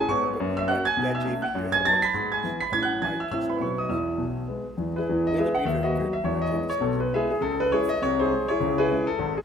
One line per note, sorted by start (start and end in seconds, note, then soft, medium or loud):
0.08 0.32 G#2 medium
0.08 0.33 B3 medium
0.08 0.26 C#5 medium
0.08 0.26 C#6 medium
0.40 0.64 F#2 medium
0.40 0.56 A#3 soft
0.57 0.68 E5 medium
0.57 0.68 E6 medium
0.67 0.83 A#3 soft
0.67 0.84 C#4 soft
0.67 0.84 F#4 medium
0.67 0.84 F#5 medium
0.67 0.85 F#6 medium
0.85 1.13 G#5 medium
0.85 1.14 G#6 loud
0.97 1.22 B2 medium
0.97 1.14 D#4 medium
1.15 1.42 E5 medium
1.15 1.44 E6 medium
1.25 1.41 A3 soft
1.25 1.42 C#4 soft
1.25 1.42 D#4 soft
1.42 1.54 F#5 medium
1.42 1.55 F#6 medium
1.55 1.80 F#2 medium
1.72 1.84 G#5 medium
1.72 1.84 G#6 loud
1.85 2.01 F#3 soft
1.85 2.01 B3 soft
1.85 2.02 D#4 medium
1.85 2.02 A5 medium
1.85 2.02 A6 loud
2.02 2.30 B5 medium
2.02 2.31 B6 loud
2.14 2.39 G#2 medium
2.32 2.60 G#5 medium
2.32 2.61 G#6 medium
2.44 2.59 E3 soft
2.44 2.60 B3 soft
2.44 2.60 E4 soft
2.61 2.72 B5 medium
2.61 2.72 B6 medium
2.72 2.97 A2 medium
2.72 2.89 C#4 soft
2.72 2.81 G#6 loud
2.83 3.02 F#5 medium
2.83 3.02 F#6 medium
3.01 3.18 E3 soft
3.01 3.17 C#4 soft
3.01 3.18 E4 soft
3.01 3.19 G#5 medium
3.01 3.19 G#6 medium
3.20 3.31 E5 medium
3.20 3.30 E6 medium
3.31 3.56 A2 medium
3.31 3.48 A3 soft
3.31 3.49 C4 soft
3.31 3.49 E4 soft
3.31 3.48 E5 medium
3.31 3.49 E6 medium
3.50 3.59 B4 soft
3.50 3.61 B5 medium
3.60 3.85 B2 soft
3.60 3.76 F#3 soft
3.60 3.77 B3 soft
3.60 3.78 D#4 soft
3.60 3.77 B4 soft
3.60 3.78 C#5 soft
3.60 3.78 C#6 medium
3.78 3.90 D#5 soft
3.78 3.90 D#6 medium
3.89 4.13 E2 medium
3.89 4.13 E3 medium
3.89 4.92 E5 soft
3.89 4.95 E6 medium
4.18 4.42 B1 soft
4.18 4.42 B2 soft
4.48 4.64 G#3 soft
4.48 4.64 B3 soft
4.48 4.65 B4 soft
4.77 5.01 E2 soft
4.77 5.01 E3 soft
4.96 5.24 E4 medium
4.96 5.24 G#4 soft
4.96 5.25 B4 medium
5.09 5.33 E2 medium
5.09 5.33 E3 medium
5.27 5.38 D#5 medium
5.37 5.53 G#3 soft
5.37 5.54 B3 soft
5.37 5.54 E4 soft
5.37 5.54 G#4 medium
5.37 5.54 B4 medium
5.37 5.55 E5 medium
5.55 5.66 F#5 medium
5.65 5.90 D#2 medium
5.65 5.90 D#3 medium
5.65 5.83 E5 medium
5.83 5.96 F#4 medium
5.83 6.11 B4 medium
5.83 6.12 D#5 medium
5.96 6.12 F#3 soft
5.96 6.13 B3 soft
5.96 6.13 F#4 soft
6.13 6.25 E5 medium
6.24 6.49 E2 medium
6.24 6.49 E3 medium
6.24 6.42 C#5 medium
6.42 6.71 D#5 medium
6.51 6.68 G#3 soft
6.51 6.69 B3 soft
6.51 6.69 E4 soft
6.69 6.82 C#5 medium
6.80 7.06 B1 medium
6.80 7.07 B2 medium
6.80 7.00 A4 medium
7.00 7.12 B4 medium
7.13 7.29 G#3 soft
7.13 7.29 B3 soft
7.13 7.30 E4 soft
7.13 7.29 G#4 medium
7.13 7.30 B4 medium
7.13 7.31 E5 medium
7.31 7.42 G#4 medium
7.41 7.66 C#2 medium
7.41 7.66 C#3 medium
7.41 7.59 A4 medium
7.60 7.72 B4 medium
7.71 7.87 G#3 soft
7.71 7.88 C#4 soft
7.71 7.89 E4 medium
7.71 7.89 G#4 medium
7.71 7.89 C#5 medium
7.89 8.01 D#5 loud
8.02 8.27 C2 medium
8.02 8.26 C3 medium
8.02 8.19 C#5 loud
8.20 8.29 D#4 medium
8.20 8.47 G#4 medium
8.20 8.48 C5 medium
8.30 8.46 G#3 soft
8.30 8.47 D#4 soft
8.48 8.76 E4 medium
8.48 8.77 G#4 medium
8.48 8.77 C#5 medium
8.60 8.85 C#2 medium
8.60 8.85 C#3 medium
8.78 8.89 E4 medium
8.78 9.06 G#4 medium
8.78 9.07 B4 medium
8.90 9.06 G#3 soft
8.90 9.07 C#4 soft
8.90 9.06 E4 medium
9.07 9.36 A4 medium
9.19 9.42 G#1 medium
9.19 9.42 G#2 medium
9.38 9.42 G#4 medium